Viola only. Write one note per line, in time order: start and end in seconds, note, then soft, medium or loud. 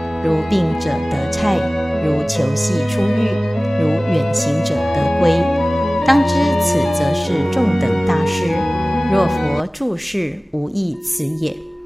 0.00 0.30 B3 soft
0.28 0.73 G#3 soft
0.71 1.13 B3 soft
1.11 1.51 G#3 soft
1.52 1.95 B3 soft
1.94 2.33 G#3 soft
2.34 2.76 G#3 soft
2.75 3.17 B3 soft
3.16 3.58 G#3 soft
3.56 3.96 B3 soft
3.97 4.40 G#3 soft
4.38 4.78 B3 soft
4.79 5.01 E3 soft
4.99 5.22 G#3 soft
5.20 5.41 B3 soft
5.40 5.62 C#4 soft
5.60 5.83 B3 soft
5.81 6.01 G#3 soft
6.01 6.23 D3 soft
6.21 6.43 F3 soft
6.42 6.64 G#3 soft
6.62 6.85 F3 soft
6.83 7.06 D3 soft
7.05 7.25 F3 soft
7.25 7.47 C#3 soft
7.46 7.68 F#3 soft
7.66 7.88 A#3 soft
7.87 8.09 F#3 soft
8.07 8.31 C#3 soft
8.29 8.49 F#3 soft
8.50 8.74 D#3 soft
8.73 8.95 F#3 soft
8.94 9.17 B3 soft
9.15 9.37 F#3 soft
9.36 9.60 D#3 soft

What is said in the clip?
如病者得菜，如求系出狱，如远行者得归。当知此则是众等大师。若佛注释，无益此也。